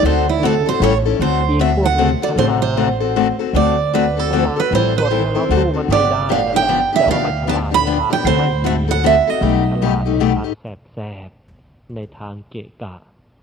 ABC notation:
X:1
M:3/4
L:1/8
Q:"Swing" 1/4=153
K:Dmix
V:1 name="Steel-string acoustic guitar"
c E A c ^c z | c2 e f2 d | c c4 z | d2 B A2 B |
c c4 z | d2 =f g2 e | =f2 a b2 g | c2 e f e _e- |
_e4 z2 |]
V:2 name="Steel-string acoustic guitar"
[D,A,CFA] z [D,A,CFA] [CFA] [E,G,^CEA] [CEA] | [D,A,CFA] z [D,A,CFA] [CFA] [D,A,CFA] [CFA] | [D,A,CFA] z [D,A,CFA] [CFA] [D,A,CFA] [CFA] | [D,A,CFA] z [D,A,CFA] [CFA] [D,A,CFA] [CFA] |
[E,G,CEA] z [E,G,CEA] [CEA] [D,A,CFA] [CFA] | [D,=F,B,DG] z [D,F,B,DG] [B,DG] [D,F,B,DG] [B,DG] | [D,=F,B,DG] z [D,F,B,DG] [B,DG] [D,F,B,DG] [B,DG] | [D,A,CFA] z [D,A,CFA] [CFA] [D,A,CFA] [CFA] |
[B,,G,A,^DG] z [B,,G,A,DG] [A,DG] [B,,G,A,DG] [A,DG] |]
V:3 name="Upright bass" clef=bass
D,,4 A,,,2 | D,,6 | A,,,6 | D,,6 |
A,,,4 D,,2 | G,,,6 | D,,6 | D,,6 |
B,,,6 |]